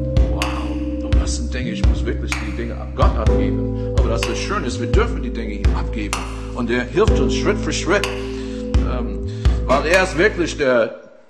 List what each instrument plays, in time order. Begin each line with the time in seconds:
Already playing: 808-style bass C2, fm electric piano C3 A#3 D4 D#4 C5
0.17 808-style bass C2, kick
0.42 finger snap
1.13 808-style bass C2, kick
1.61 808-style bass G3
1.84 808-style bass C2, kick
2.32 finger snap
3.02 808-style bass C2, kick
3.25 808-style bass A1, fm electric piano A2 A3 B3 G4 B4, kick
3.33 fm electric piano C4
3.98 808-style bass A1, kick
4.23 finger snap
4.70 808-style bass A2
4.94 808-style bass A1, kick
5.65 808-style bass A1, kick
6.13 finger snap
7.06 808-style bass A1, fm electric piano A2 A3 C4 G4 B4, kick
8.04 finger snap
8.74 808-style bass A1, kick
9.22 808-style bass A2
9.45 808-style bass A1, kick
9.70 cross-stick
9.94 finger snap